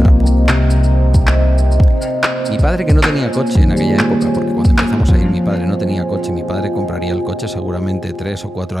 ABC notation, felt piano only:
X:1
M:4/4
L:1/16
Q:"Swing 16ths" 1/4=137
K:Fm
V:1 name="Felt piano" clef=bass
[F,B,C]4 C,8- C,2 z2 | z16 | E, G, A,8- A,2 z2 F,2- | F,16- |
F,16 |]